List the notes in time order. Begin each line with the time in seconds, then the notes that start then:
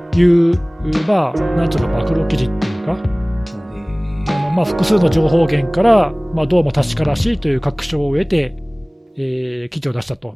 Already playing: D#3 D#4 F4 F#4 C5
0.13 kick, closed hi-hat
0.53 kick, shaker
0.79 F#1
0.93 snare, clap, closed hi-hat
1.34 G1 D#3 D#4 F4, shaker
1.39 F#4 C5
1.76 G#1 G#3 D#4 F#4, kick, closed hi-hat
1.81 A#4 C5
1.89 C#5
2.62 snare, clap, closed hi-hat
2.88 A#1
3.04 A#1, kick
3.46 closed hi-hat
3.72 G#1
3.87 G#1
4.26 G#5, snare, clap, closed hi-hat
4.65 G#3 D#4 F#4 C#5
4.70 D1 A#4 C#5
4.97 D#3
5.04 D#4
5.12 D#1 F4, kick
5.18 F#4
5.25 C5
6.78 mid tom
7.05 floor tom
7.20 kick